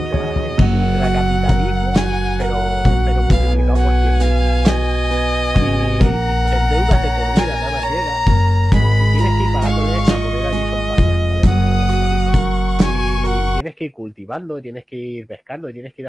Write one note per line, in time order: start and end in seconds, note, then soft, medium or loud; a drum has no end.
0.00 0.54 D#2 medium
0.00 0.54 D#3 medium
0.00 0.61 B3 soft
0.00 0.54 D#4 soft
0.00 0.56 F#4 soft
0.00 0.11 G#4 soft
0.00 0.63 D#5 medium
0.00 0.11 F#5 medium
0.12 0.57 G#4 soft
0.12 0.55 C#5 soft
0.12 floor tom medium
0.36 floor tom medium
0.58 2.81 F#1 medium
0.58 3.26 F#3 medium
0.58 3.27 F#5 medium
0.58 1.98 F#5 medium
0.58 kick loud
0.58 crash medium
1.04 1.94 F#4 medium
1.04 closed hi-hat soft
1.48 2.39 A#4 medium
1.48 kick medium
1.48 closed hi-hat medium
1.95 2.84 F#4 medium
1.95 2.43 G#5 medium
1.95 snare loud
1.95 closed hi-hat medium
2.40 3.28 A#4 medium
2.40 3.31 F#5 medium
2.40 closed hi-hat soft
2.85 3.27 A#1 medium
2.85 3.29 F#4 medium
2.85 kick medium
2.85 closed hi-hat soft
3.30 5.52 B1 loud
3.30 4.19 B3 medium
3.30 3.52 F5 medium
3.30 6.01 G#5 loud
3.30 kick loud
3.30 closed hi-hat medium
3.75 4.63 F#4 medium
3.75 4.23 F#5 medium
3.75 closed hi-hat soft
4.20 5.09 B3 medium
4.20 4.69 F5 medium
4.20 closed hi-hat medium
4.65 5.53 F#4 medium
4.65 6.04 D#5 loud
4.65 snare loud
4.65 closed hi-hat medium
5.11 5.98 B3 medium
5.11 closed hi-hat soft
5.54 5.98 G#1 medium
5.54 5.99 F#4 medium
5.54 kick medium
5.54 closed hi-hat soft
6.00 8.23 A#1 medium
6.00 8.68 A#3 medium
6.00 7.40 F#5 loud
6.00 8.72 A#5 loud
6.00 kick loud
6.00 closed hi-hat medium
6.45 7.35 A#4 medium
6.45 closed hi-hat soft
6.91 7.82 C#5 medium
6.91 kick medium
6.91 closed hi-hat medium
7.36 8.26 A#4 medium
7.36 7.85 G#5 loud
7.36 snare loud
7.36 closed hi-hat medium
7.82 8.70 C#5 medium
7.82 8.73 A#5 loud
7.82 closed hi-hat soft
8.27 8.69 F#1 medium
8.27 8.71 A#4 medium
8.27 kick medium
8.27 closed hi-hat soft
8.71 10.94 G#1 medium
8.71 9.61 G#3 medium
8.71 9.58 B5 loud
8.71 9.21 B5 loud
8.71 kick loud
8.71 closed hi-hat medium
9.18 10.08 F4 medium
9.18 9.67 A#5 loud
9.18 closed hi-hat soft
9.62 10.51 G#3 medium
9.62 10.12 F5 medium
9.62 10.94 C#6 loud
9.62 closed hi-hat medium
10.06 10.96 F4 medium
10.06 11.45 D#5 medium
10.06 snare loud
10.06 closed hi-hat medium
10.52 11.40 G#3 medium
10.52 closed hi-hat soft
10.97 11.41 F1 medium
10.97 11.42 F4 soft
10.97 kick medium
10.97 closed hi-hat soft
11.43 13.61 F#1 medium
11.43 13.61 F#3 medium
11.43 12.77 F#5 medium
11.43 12.30 D#6 loud
11.43 kick loud
11.43 closed hi-hat medium
11.89 12.78 F#4 medium
11.89 closed hi-hat soft
12.34 13.22 A#4 medium
12.34 13.61 C#6 loud
12.34 kick medium
12.34 closed hi-hat medium
12.79 13.61 F#4 medium
12.79 13.23 G#5 loud
12.79 snare loud
12.79 closed hi-hat medium
13.24 13.61 A#4 medium
13.24 closed hi-hat soft
13.28 13.61 F#5 loud